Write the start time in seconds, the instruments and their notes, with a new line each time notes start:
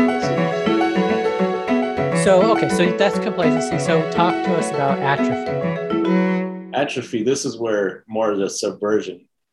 Already playing: string section F#4 C#5, marimba G#4, grand piano E5
0.08 grand piano F#5
0.22 cello C#3, marimba B4, grand piano E5
0.37 cello E3, grand piano C#5
0.51 marimba G#4, grand piano E5
0.66 cello A3, marimba E4, grand piano A4
0.81 grand piano F#5
0.95 cello F#3, marimba A4, grand piano B4
1.09 cello A3, grand piano C#5
1.24 grand piano A4, marimba B4
1.39 cello F#3, marimba F#4, grand piano C#5
1.53 grand piano A4
1.68 cello B3, marimba G#4, grand piano E5
1.82 grand piano F#5
1.97 cello C#3, marimba B4, grand piano E5
2.12 cello E3, grand piano C#5
2.26 marimba G#4, grand piano E5
2.40 cello A3, marimba E4, grand piano A4
2.56 string section F#4 E5, grand piano F#5
2.70 cello F#3, marimba A4, grand piano B4
2.84 cello A3, grand piano C#5
2.99 grand piano A4, marimba B4
3.13 cello F#3, marimba F#4, grand piano C#5
3.28 grand piano A4
3.42 cello B3, marimba G#4, grand piano E5
3.57 grand piano F#5
3.71 cello C#3, marimba B4, grand piano E5
3.86 cello E3, grand piano C#5
4.00 marimba G#4, grand piano E5
4.14 cello A3, marimba E4, grand piano A4
4.30 grand piano F#5
4.45 cello F#3, marimba A4, grand piano B4
4.59 cello A3, grand piano C#5
4.74 grand piano A4, marimba B4
4.88 cello F#3, marimba F#4, grand piano C#5
5.02 grand piano A4
5.17 cello B3, marimba G#4, grand piano E5
5.32 grand piano F#5
5.46 cello C#3, marimba B4, grand piano E5
5.61 cello E3, grand piano C#5
5.76 marimba G#4, grand piano E5
5.90 cello A3, marimba E4, grand piano A4
6.05 cello F#3, marimba F#4, grand piano B4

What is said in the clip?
the CDs. So okay, so that's complacency. So talk to us about atrophy. Atrophy. This is where more of the subversion